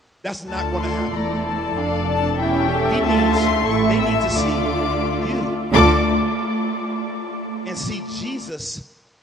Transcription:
0.47 1.08 D2 soft
0.47 1.09 D2 soft
0.47 1.72 A3 soft
0.47 1.08 F4 soft
0.47 1.09 A4 soft
0.47 1.73 D5 soft
0.47 0.78 A5 medium
0.79 1.12 C6 medium
1.11 1.75 E1 soft
1.11 1.75 E2 soft
1.11 1.76 E4 soft
1.11 2.37 A4 soft
1.11 1.45 A#5 medium
1.45 1.76 A5 medium
1.76 2.39 F1 medium
1.76 2.38 F2 medium
1.76 2.40 D4 medium
1.76 2.38 D5 medium
1.76 2.08 F5 medium
2.08 2.39 A5 medium
2.38 3.03 E1 medium
2.38 3.03 E2 medium
2.38 3.02 C#4 medium
2.38 2.71 E4 medium
2.38 3.03 G4 medium
2.38 3.65 E5 medium
2.38 3.01 G5 medium
2.71 3.66 A4 medium
3.03 3.67 D2 medium
3.03 4.34 A3 medium
3.03 3.68 F4 medium
3.03 3.34 A5 medium
3.35 3.68 C6 loud
3.67 4.35 A1 medium
3.67 4.34 A2 medium
3.67 4.35 E4 medium
3.67 4.34 A4 medium
3.67 4.35 E5 medium
3.67 4.02 C#6 medium
4.00 4.35 E6 medium
4.34 5.53 D2 medium
4.34 5.53 D3 medium
4.34 5.50 A3 medium
4.34 5.50 F4 medium
4.34 5.51 F4 medium
4.34 5.53 D5 medium
4.34 5.39 D6 medium
5.72 6.11 D2 medium
5.72 6.11 D3 medium
5.72 6.10 A3 medium
5.72 6.11 F4 medium
5.72 6.11 A4 medium
5.72 6.11 D5 medium
5.72 6.10 D6 loud

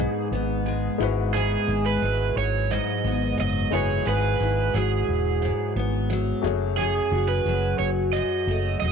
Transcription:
0.00 0.99 G#2 medium
0.00 0.66 G#3 medium
0.00 0.32 B3 medium
0.00 1.02 B3 medium
0.00 1.01 D#4 medium
0.00 1.06 D#4 medium
0.00 0.27 G#4 medium
0.00 1.02 G#4 medium
0.00 1.34 G#4 medium
0.00 1.02 D#5 medium
0.32 0.87 G#1 loud
0.32 3.04 B3 medium
0.66 2.02 G#3 medium
0.98 1.56 G#1 medium
0.98 1.33 G#2 medium
0.98 3.67 G#3 medium
0.98 3.68 E4 medium
0.98 3.68 F#4 medium
0.98 3.69 B4 medium
1.34 2.69 G#2 medium
1.34 1.86 G#4 loud
1.34 3.71 G#4 medium
1.68 1.96 G#1 loud
1.68 4.39 E4 medium
1.86 2.37 B4 loud
2.02 2.30 G#1 medium
2.02 3.37 F#3 medium
2.36 2.78 G#1 loud
2.36 2.72 C#5 loud
2.70 4.04 G#2 medium
2.70 3.39 D#5 loud
3.04 3.32 G#1 loud
3.04 5.75 B3 medium
3.38 3.66 F#1 medium
3.38 4.74 F#3 medium
3.38 3.74 D#5 loud
3.70 4.00 F#1 medium
3.70 6.39 G#3 medium
3.70 6.40 E4 medium
3.70 6.40 F#4 medium
3.70 4.06 G#4 medium
3.70 4.07 C#5 medium
3.75 6.41 B4 medium
4.05 4.34 G#1 loud
4.05 5.41 G#2 medium
4.05 6.78 G#4 medium
4.05 4.77 B4 loud
4.40 4.68 G#1 loud
4.40 6.51 E4 medium
4.74 5.02 G#1 loud
4.74 6.09 F#3 medium
4.74 5.72 G#4 medium
5.08 5.50 E1 medium
5.42 6.44 G#2 medium
5.76 6.31 G#1 loud
5.76 6.51 B3 medium
6.10 6.81 F#3 medium
6.42 6.99 F#1 loud
6.42 6.77 F#2 medium
6.42 8.92 A3 medium
6.42 8.92 F#4 medium
6.42 8.92 G#4 medium
6.42 8.92 C#5 medium
6.77 8.12 F#2 medium
6.77 7.30 G#4 medium
6.77 8.92 G#4 medium
7.12 7.39 F#1 loud
7.12 8.92 F#4 medium
7.28 7.78 B4 loud
7.45 7.73 F#1 medium
7.45 8.82 F#3 medium
7.79 8.21 F#1 medium
7.79 7.88 C#5 loud
8.13 8.92 F#2 medium
8.13 8.77 D#5 loud
8.47 8.75 F#1 loud
8.47 8.92 A3 medium
8.80 8.92 E1 medium
8.80 8.92 F#3 medium
8.80 8.92 D#5 loud

